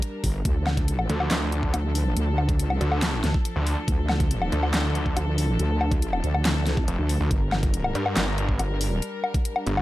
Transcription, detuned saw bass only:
0, 0, Header, 1, 2, 480
1, 0, Start_track
1, 0, Key_signature, -1, "minor"
1, 0, Tempo, 428571
1, 505, Time_signature, 4, 2, 24, 8
1, 10997, End_track
2, 0, Start_track
2, 0, Title_t, "Detuned saw bass"
2, 0, Program_c, 0, 39
2, 1226, Note_on_c, 0, 38, 96
2, 1446, Note_off_c, 0, 38, 0
2, 1466, Note_on_c, 0, 38, 97
2, 1926, Note_off_c, 0, 38, 0
2, 3144, Note_on_c, 0, 38, 95
2, 3606, Note_off_c, 0, 38, 0
2, 3985, Note_on_c, 0, 38, 97
2, 4206, Note_off_c, 0, 38, 0
2, 5065, Note_on_c, 0, 38, 95
2, 5286, Note_off_c, 0, 38, 0
2, 5305, Note_on_c, 0, 38, 101
2, 5766, Note_off_c, 0, 38, 0
2, 7706, Note_on_c, 0, 29, 95
2, 7806, Note_off_c, 0, 29, 0
2, 8066, Note_on_c, 0, 38, 96
2, 8166, Note_off_c, 0, 38, 0
2, 8905, Note_on_c, 0, 43, 94
2, 9126, Note_off_c, 0, 43, 0
2, 9144, Note_on_c, 0, 31, 96
2, 9606, Note_off_c, 0, 31, 0
2, 10824, Note_on_c, 0, 31, 92
2, 10997, Note_off_c, 0, 31, 0
2, 10997, End_track
0, 0, End_of_file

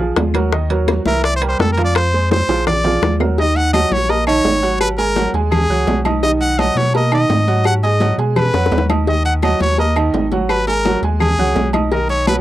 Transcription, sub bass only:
0, 0, Header, 1, 2, 480
1, 0, Start_track
1, 0, Key_signature, -6, "minor"
1, 0, Tempo, 356083
1, 709, Time_signature, 4, 2, 24, 8
1, 16727, End_track
2, 0, Start_track
2, 0, Title_t, "Sub bass"
2, 0, Program_c, 0, 38
2, 0, Note_on_c, 0, 34, 91
2, 172, Note_off_c, 0, 34, 0
2, 219, Note_on_c, 0, 39, 87
2, 1349, Note_off_c, 0, 39, 0
2, 1420, Note_on_c, 0, 36, 97
2, 2096, Note_off_c, 0, 36, 0
2, 2145, Note_on_c, 0, 41, 89
2, 3273, Note_off_c, 0, 41, 0
2, 3347, Note_on_c, 0, 34, 98
2, 4021, Note_off_c, 0, 34, 0
2, 4069, Note_on_c, 0, 39, 89
2, 5195, Note_off_c, 0, 39, 0
2, 5274, Note_on_c, 0, 34, 97
2, 5945, Note_off_c, 0, 34, 0
2, 5987, Note_on_c, 0, 32, 81
2, 7114, Note_off_c, 0, 32, 0
2, 7193, Note_on_c, 0, 39, 92
2, 7641, Note_off_c, 0, 39, 0
2, 7672, Note_on_c, 0, 37, 77
2, 7897, Note_off_c, 0, 37, 0
2, 7915, Note_on_c, 0, 35, 87
2, 9036, Note_off_c, 0, 35, 0
2, 9103, Note_on_c, 0, 47, 102
2, 9777, Note_off_c, 0, 47, 0
2, 9831, Note_on_c, 0, 44, 89
2, 10953, Note_off_c, 0, 44, 0
2, 11025, Note_on_c, 0, 47, 89
2, 11475, Note_off_c, 0, 47, 0
2, 11507, Note_on_c, 0, 41, 79
2, 11732, Note_off_c, 0, 41, 0
2, 11747, Note_on_c, 0, 39, 97
2, 12869, Note_off_c, 0, 39, 0
2, 12946, Note_on_c, 0, 39, 92
2, 13616, Note_off_c, 0, 39, 0
2, 13659, Note_on_c, 0, 32, 86
2, 14784, Note_off_c, 0, 32, 0
2, 14857, Note_on_c, 0, 39, 104
2, 15307, Note_off_c, 0, 39, 0
2, 15336, Note_on_c, 0, 37, 77
2, 15563, Note_off_c, 0, 37, 0
2, 15577, Note_on_c, 0, 35, 80
2, 16700, Note_off_c, 0, 35, 0
2, 16727, End_track
0, 0, End_of_file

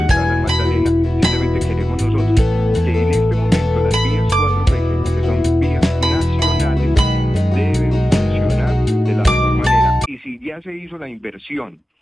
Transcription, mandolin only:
0, 0, Header, 1, 2, 480
1, 0, Start_track
1, 0, Key_signature, 4, "major"
1, 0, Tempo, 763359
1, 57, Time_signature, 6, 3, 24, 8
1, 6328, End_track
2, 0, Start_track
2, 0, Title_t, "Mandolin"
2, 0, Program_c, 0, 25
2, 66, Note_on_c, 0, 80, 84
2, 295, Note_off_c, 0, 80, 0
2, 308, Note_on_c, 0, 83, 86
2, 770, Note_off_c, 0, 83, 0
2, 783, Note_on_c, 0, 83, 104
2, 2199, Note_off_c, 0, 83, 0
2, 2475, Note_on_c, 0, 83, 93
2, 2702, Note_off_c, 0, 83, 0
2, 2717, Note_on_c, 0, 86, 85
2, 3766, Note_off_c, 0, 86, 0
2, 3789, Note_on_c, 0, 83, 84
2, 4019, Note_off_c, 0, 83, 0
2, 4036, Note_on_c, 0, 83, 94
2, 4379, Note_off_c, 0, 83, 0
2, 4392, Note_on_c, 0, 83, 107
2, 5322, Note_off_c, 0, 83, 0
2, 5830, Note_on_c, 0, 86, 101
2, 6059, Note_off_c, 0, 86, 0
2, 6076, Note_on_c, 0, 81, 85
2, 6301, Note_off_c, 0, 81, 0
2, 6328, End_track
0, 0, End_of_file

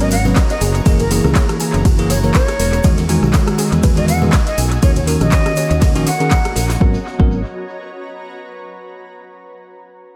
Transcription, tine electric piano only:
0, 0, Header, 1, 2, 480
1, 0, Start_track
1, 0, Key_signature, 5, "minor"
1, 0, Tempo, 495868
1, 832, Time_signature, 4, 2, 24, 8
1, 9831, End_track
2, 0, Start_track
2, 0, Title_t, "Tine electric piano"
2, 0, Program_c, 0, 4
2, 2, Note_on_c, 0, 54, 94
2, 4, Note_on_c, 0, 59, 88
2, 6, Note_on_c, 0, 61, 91
2, 7, Note_on_c, 0, 70, 102
2, 134, Note_off_c, 0, 54, 0
2, 134, Note_off_c, 0, 59, 0
2, 135, Note_off_c, 0, 61, 0
2, 136, Note_off_c, 0, 70, 0
2, 242, Note_on_c, 0, 54, 86
2, 244, Note_on_c, 0, 59, 74
2, 245, Note_on_c, 0, 61, 77
2, 247, Note_on_c, 0, 71, 88
2, 374, Note_off_c, 0, 54, 0
2, 374, Note_off_c, 0, 59, 0
2, 375, Note_off_c, 0, 61, 0
2, 376, Note_off_c, 0, 71, 0
2, 830, Note_on_c, 0, 52, 101
2, 832, Note_on_c, 0, 58, 90
2, 835, Note_on_c, 0, 68, 110
2, 982, Note_off_c, 0, 52, 0
2, 983, Note_off_c, 0, 58, 0
2, 984, Note_off_c, 0, 68, 0
2, 1067, Note_on_c, 0, 52, 84
2, 1072, Note_on_c, 0, 58, 78
2, 1077, Note_on_c, 0, 68, 99
2, 1891, Note_off_c, 0, 52, 0
2, 1893, Note_off_c, 0, 58, 0
2, 1896, Note_off_c, 0, 68, 0
2, 1922, Note_on_c, 0, 52, 96
2, 1925, Note_on_c, 0, 58, 93
2, 1927, Note_on_c, 0, 68, 108
2, 2054, Note_off_c, 0, 52, 0
2, 2055, Note_off_c, 0, 58, 0
2, 2056, Note_off_c, 0, 68, 0
2, 2162, Note_on_c, 0, 52, 83
2, 2165, Note_on_c, 0, 58, 76
2, 2167, Note_on_c, 0, 70, 94
2, 2294, Note_off_c, 0, 52, 0
2, 2295, Note_off_c, 0, 58, 0
2, 2296, Note_off_c, 0, 70, 0
2, 2750, Note_on_c, 0, 51, 104
2, 2752, Note_on_c, 0, 56, 90
2, 2755, Note_on_c, 0, 66, 112
2, 2902, Note_off_c, 0, 51, 0
2, 2903, Note_off_c, 0, 56, 0
2, 2904, Note_off_c, 0, 66, 0
2, 2988, Note_on_c, 0, 51, 89
2, 2992, Note_on_c, 0, 56, 79
2, 2997, Note_on_c, 0, 66, 94
2, 3811, Note_off_c, 0, 51, 0
2, 3813, Note_off_c, 0, 56, 0
2, 3816, Note_off_c, 0, 66, 0
2, 3843, Note_on_c, 0, 51, 97
2, 3845, Note_on_c, 0, 56, 90
2, 3848, Note_on_c, 0, 66, 104
2, 3974, Note_off_c, 0, 51, 0
2, 3975, Note_off_c, 0, 56, 0
2, 3976, Note_off_c, 0, 66, 0
2, 4083, Note_on_c, 0, 51, 85
2, 4085, Note_on_c, 0, 56, 79
2, 4087, Note_on_c, 0, 68, 90
2, 4214, Note_off_c, 0, 51, 0
2, 4215, Note_off_c, 0, 56, 0
2, 4216, Note_off_c, 0, 68, 0
2, 4670, Note_on_c, 0, 51, 105
2, 4672, Note_on_c, 0, 61, 94
2, 4674, Note_on_c, 0, 66, 112
2, 4822, Note_off_c, 0, 51, 0
2, 4823, Note_off_c, 0, 61, 0
2, 4824, Note_off_c, 0, 66, 0
2, 4907, Note_on_c, 0, 51, 88
2, 4912, Note_on_c, 0, 61, 79
2, 4917, Note_on_c, 0, 66, 100
2, 5731, Note_off_c, 0, 51, 0
2, 5733, Note_off_c, 0, 61, 0
2, 5735, Note_off_c, 0, 66, 0
2, 5763, Note_on_c, 0, 51, 102
2, 5766, Note_on_c, 0, 61, 96
2, 5768, Note_on_c, 0, 66, 111
2, 5894, Note_off_c, 0, 51, 0
2, 5895, Note_off_c, 0, 61, 0
2, 5896, Note_off_c, 0, 66, 0
2, 6003, Note_on_c, 0, 51, 84
2, 6006, Note_on_c, 0, 61, 79
2, 6008, Note_on_c, 0, 68, 92
2, 6134, Note_off_c, 0, 51, 0
2, 6135, Note_off_c, 0, 61, 0
2, 6136, Note_off_c, 0, 68, 0
2, 6586, Note_on_c, 0, 54, 88
2, 6591, Note_on_c, 0, 59, 77
2, 6595, Note_on_c, 0, 61, 77
2, 6600, Note_on_c, 0, 70, 95
2, 6733, Note_off_c, 0, 54, 0
2, 6735, Note_off_c, 0, 59, 0
2, 6737, Note_off_c, 0, 61, 0
2, 6740, Note_off_c, 0, 70, 0
2, 6959, Note_on_c, 0, 54, 88
2, 6964, Note_on_c, 0, 59, 83
2, 6968, Note_on_c, 0, 61, 82
2, 6973, Note_on_c, 0, 70, 95
2, 7136, Note_off_c, 0, 54, 0
2, 7138, Note_off_c, 0, 59, 0
2, 7141, Note_off_c, 0, 61, 0
2, 7143, Note_off_c, 0, 70, 0
2, 9831, End_track
0, 0, End_of_file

